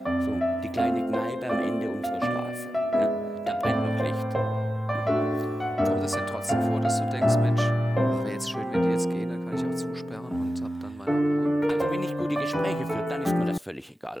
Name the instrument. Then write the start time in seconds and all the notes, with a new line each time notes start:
grand piano
0.05 F2 D5
0.41 E5
0.77 A3 C4 F4 F5
1.13 C5
1.49 A3 C4 F4 D5
2.04 F5
2.22 B2 D5
2.74 E5
2.93 G#3 B3 E4 E5
3.46 F5
3.63 A2 A3 C4 E4 D5
4.00 C5
4.35 A2 C5
4.89 D5
5.07 A3 D4 F#4 E5
5.60 F#5
5.78 G2 A#3 D4 G4 E5
6.13 D5
6.49 A2 A3 C4 F4 F5
6.85 F5
7.21 A#2 G3 D4 F4 E5
7.58 D5
7.97 C3 G3 C4 E4 C5
8.54 G4
8.74 F3 C4 F4 A#4
9.52 C3 A4
10.31 F2
11.07 D3 D4 F4 A4
11.45 D4
11.62 A#4
11.80 D3 C5
12.19 D4
12.36 D5
12.53 E3 C#4 G4 B4
12.89 E4 A4
13.25 F3 D4 G4